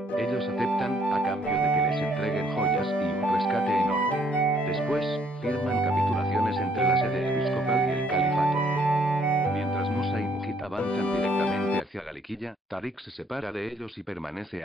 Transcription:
0.09 G3 B3 G4 D5
0.13 G3
0.57 A5
0.79 B3 G5
1.02 A5
1.24 G5
1.43 D3 A3 A4 D5 F#5
1.89 E5
2.11 A3 D5
2.34 E5
2.56 F#5
2.75 G3 B3 G4 D5
2.79 G3 D5
3.23 A5
3.45 B3 G5
3.66 A5
3.89 B5
4.08 D3 A3 G4 D5 G5
4.12 D3
4.33 F#5
4.56 E5
4.74 A3 F#4 D5
4.79 D5
5.42 G2 B3 G4 B4 D5
5.47 G2
5.68 F#5
5.90 A5
6.12 B3 G5
6.34 A5
6.56 G5
6.76 C3 G3 G4 C5 F#5
7.01 D5
7.23 E5
7.44 D5
7.66 F#5
7.87 E5
8.08 D3 F#3 D4 A4 F#5
8.31 A5
8.54 B5
8.75 F#3 D4 A4 A5
9.21 F#5
9.43 G2 B3 D4 B4 G5
10.77 G3 B3 D4 G4 B4 D5
11.24 A5
11.45 B3 G4 G5
11.69 A5

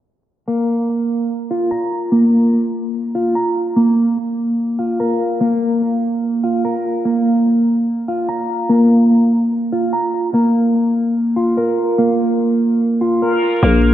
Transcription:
0.48 A#3
1.51 F4
1.71 A#5
2.12 A#3
3.15 F4
3.35 A#5
3.76 A#3
4.79 F4
5.00 A#4
5.41 A#3
6.44 F4
6.65 A#4
7.05 A#3
8.08 F4
8.29 A#5
8.69 A#3
9.72 F4
9.93 A#5
10.34 A#3
11.36 F4
11.57 A#4
11.98 A#3
13.01 F4
13.22 A#4
13.63 A#1 A#3

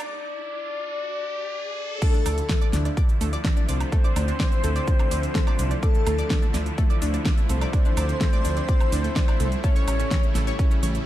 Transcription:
Already playing: D5, riser
2.02 D3 F3 A3 D4 E4 A4, kick, closed hi-hat, crash, shaker
2.14 D4, closed hi-hat, shaker
2.26 D2 D5, open hi-hat, high woodblock, shaker
2.38 closed hi-hat, shaker
2.49 A3, kick, snare, closed hi-hat, shaker
2.62 D5, closed hi-hat, shaker
2.73 D2 D4, snare, open hi-hat, shaker
2.85 D4, closed hi-hat, shaker
2.97 D5, kick, closed hi-hat, shaker
3.09 closed hi-hat, shaker
3.21 D2 A3, open hi-hat, shaker
3.33 D5, closed hi-hat, shaker
3.45 D4, kick, snare, closed hi-hat, shaker
3.57 D4, closed hi-hat, shaker
3.69 C2 C5 D5, open hi-hat, shaker
3.81 closed hi-hat, high woodblock, shaker
3.92 A3, kick, closed hi-hat, shaker
4.04 D5, closed hi-hat, shaker
4.16 D2 D4, open hi-hat, high woodblock, shaker
4.28 D4, closed hi-hat, shaker
4.40 D5, kick, snare, closed hi-hat, shaker
4.52 closed hi-hat, shaker
4.64 D2 A3, open hi-hat, shaker
4.76 D5, closed hi-hat, shaker
4.88 D4, kick, closed hi-hat, shaker
4.99 D4, closed hi-hat, high woodblock, shaker
5.11 D2 D5, open hi-hat, shaker
5.23 closed hi-hat, shaker
5.35 A3, kick, snare, closed hi-hat, shaker
5.47 D5, closed hi-hat, high woodblock, shaker
5.59 C2 D4, open hi-hat, shaker
5.71 D4, closed hi-hat, shaker
5.83 A4 D5, kick, closed hi-hat, shaker
5.95 closed hi-hat, shaker
6.07 D2 A3, open hi-hat, high woodblock, shaker
6.19 D5, closed hi-hat, shaker
6.30 D4, kick, snare, closed hi-hat, shaker
6.42 D4, closed hi-hat, shaker
6.54 D2 D5, snare, open hi-hat, shaker
6.66 closed hi-hat, shaker
6.78 A3, kick, closed hi-hat, shaker
6.90 D5, closed hi-hat, shaker
7.02 D2 D4, open hi-hat, shaker
7.14 D4, closed hi-hat, shaker
7.25 D5, kick, snare, closed hi-hat, shaker
7.38 closed hi-hat, shaker
7.49 C2 A3 C5, open hi-hat, shaker
7.61 D5, closed hi-hat, high woodblock, shaker
7.73 D4, kick, closed hi-hat, shaker
7.85 D4, closed hi-hat, shaker
7.97 D2 D5, open hi-hat, high woodblock, shaker
8.09 closed hi-hat, shaker
8.21 A3, kick, snare, closed hi-hat, shaker
8.33 D5, closed hi-hat, shaker
8.45 D2 D4, open hi-hat, shaker
8.57 D4, closed hi-hat, shaker
8.69 D5, kick, closed hi-hat, shaker
8.80 closed hi-hat, high woodblock, shaker
8.92 D2 D4, open hi-hat, shaker
9.04 A3, closed hi-hat, shaker
9.16 D4, kick, snare, closed hi-hat, shaker
9.28 D4, closed hi-hat, high woodblock, shaker
9.40 C2 A3, open hi-hat, shaker
9.52 closed hi-hat, shaker
9.64 C#3 G3 A3 C#5, kick, closed hi-hat, shaker
9.76 C#5, closed hi-hat, shaker
9.88 A1 C#4, open hi-hat, high woodblock, shaker
10.00 C#4, closed hi-hat, shaker
10.11 C#5, kick, snare, closed hi-hat, shaker
10.23 closed hi-hat, shaker
10.35 A1 A3, snare, open hi-hat, shaker
10.47 C#5, closed hi-hat, shaker
10.59 C#4, kick, closed hi-hat, shaker
10.71 C#4, closed hi-hat, shaker
10.83 A1 C#5, open hi-hat, shaker
10.95 closed hi-hat, shaker

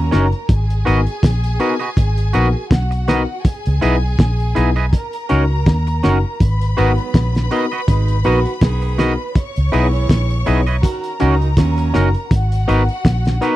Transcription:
Already playing: A#2 F#3 C#4 A#4 A#5
0.11 F#1 C#4 D#4 F#4 A#4, snare, closed hi-hat
0.32 closed hi-hat
0.49 G#1 G#4 G#5, kick, closed hi-hat
0.70 closed hi-hat
0.85 G#1 B3 D#4 F#4 A#4 B4 D#5, closed hi-hat
1.07 closed hi-hat
1.23 A#1, kick, snare, closed hi-hat
1.44 closed hi-hat
1.60 B3 D#4 F#4 A#4 B4 D#5, closed hi-hat
1.79 F#4 B4 D#5, closed hi-hat
1.97 G#1, kick, closed hi-hat
2.17 closed hi-hat
2.33 A#1 B3 D#4 F#4 A#4 B4 D#5, closed hi-hat
2.71 B1 F#4 F#5, kick, snare, closed hi-hat
2.91 muted clean electric guitar stroke, closed hi-hat
3.08 B3 D#4 F#4 A#4 B4 D#5, snare, closed hi-hat
3.45 G#4 G#5, kick, closed hi-hat
3.66 C#2, closed hi-hat
3.81 B1 B3 D#4 E4 G#4 B4 D#5, closed hi-hat
4.19 A#1, kick, snare, closed hi-hat
4.40 closed hi-hat
4.55 B1 B3 D#4 E4 G#4 B4 D#5, closed hi-hat
4.76 E4 B4 D#5, closed hi-hat
4.93 A#4 A#5, kick, closed hi-hat
5.13 closed hi-hat
5.29 C#2 C#4 D#4 F#4 A#4, closed hi-hat
5.51 F#4
5.66 D#2, kick, snare, closed hi-hat
5.87 muted clean electric guitar stroke, closed hi-hat
6.03 F#1 C#4 D#4 F#4 A#4, snare, closed hi-hat
6.40 G#1 B4 B5, kick, closed hi-hat
6.61 closed hi-hat
6.77 G#1 G#2 F#3 B3 D#4 F#4 A#4 B4 D#5, closed hi-hat
6.98 closed hi-hat
7.14 A#1, kick, snare, closed hi-hat
7.35 snare, closed hi-hat
7.51 B3 D#4 F#4 A#4 B4 D#5, closed hi-hat
7.71 F#4 B4 D#5, closed hi-hat
7.88 G#1 B2 G#3 D#4, kick, closed hi-hat
8.08 closed hi-hat
8.24 A#1 D#3 B3 D#4 F#4 A#4 B4 D#5, closed hi-hat
8.46 F#4 A#4, closed hi-hat
8.60 B1 D#3 B3 G#4, kick, snare, closed hi-hat
8.82 muted clean electric guitar stroke, closed hi-hat
8.98 B3 D#4 F#4 A#4 B4 D#5, snare, closed hi-hat
9.35 C#5 C#6, kick, closed hi-hat
9.56 C#2, closed hi-hat
9.72 B1 G#3 B3 D#4 E4 G#4 B4 D#5, closed hi-hat
9.93 closed hi-hat
10.09 A#1, kick, snare, closed hi-hat
10.30 closed hi-hat
10.46 B1 B3 D#4 E4 G#4 B4 D#5, closed hi-hat
10.66 E4 B4 D#5, closed hi-hat
10.82 D#3 C#4 F#4 A#4 A#5, kick, closed hi-hat
11.04 closed hi-hat
11.19 C#2 A#2 F#3 C#4 D#4 F#4 A#4, closed hi-hat
11.42 closed hi-hat
11.56 D#2 A#2 F#3 C#4, kick, snare, closed hi-hat
11.78 muted clean electric guitar stroke, closed hi-hat
11.93 F#1 C#4 D#4 F#4 A#4, snare, closed hi-hat
12.14 closed hi-hat
12.31 G#1 F#4 F#5, kick, closed hi-hat
12.52 closed hi-hat
12.67 G#1 B3 D#4 F#4 A#4 B4, closed hi-hat
12.89 closed hi-hat
13.05 A#1, kick, snare, closed hi-hat
13.25 snare, closed hi-hat
13.41 B3 D#4 F#4 A#4 B4, closed hi-hat

